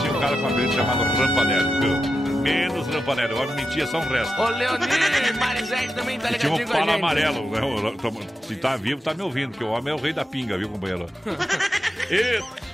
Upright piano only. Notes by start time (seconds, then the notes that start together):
Already playing: E1 B1 E2 B2 E3 G#3 B3
0.11 E3
0.28 G#3
0.44 B3
0.61 G#3
0.78 F#1 F#2
0.95 C#3
1.11 G#3
1.28 C#4
1.44 F#4
1.61 C#4
1.77 C#2 C#3
1.94 C#3
2.12 G#3
2.28 C#4
2.45 F#4
2.62 C#4
2.78 B2
3.12 F#3
3.46 D4
3.80 F#4
4.49 D4
4.84 D3
5.20 A3
5.58 F#4
5.96 D5
6.35 E5
6.75 A4 D5
7.05 F#2
7.10 C#3
7.15 A3
7.20 G#4
7.24 C#5
7.29 F#5